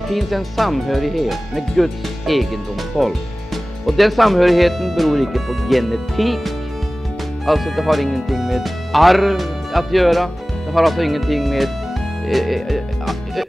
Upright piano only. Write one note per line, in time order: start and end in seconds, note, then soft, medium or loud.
0.04 0.18 D5 medium
0.79 0.94 F#5 medium
0.92 1.28 E5 medium
1.27 1.31 G5 medium
1.27 1.54 G#5 loud
1.51 1.66 F#5 medium
2.26 2.79 C#5 loud
2.78 3.01 B4 medium
3.00 4.43 A4 medium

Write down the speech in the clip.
finns en samhörighet med Guds egendomsfolk. Och den samhörigheten beror icke på genetik, alltså det har ingenting med arv att göra. Det har alltså ingenting med eh, eh, eh, eh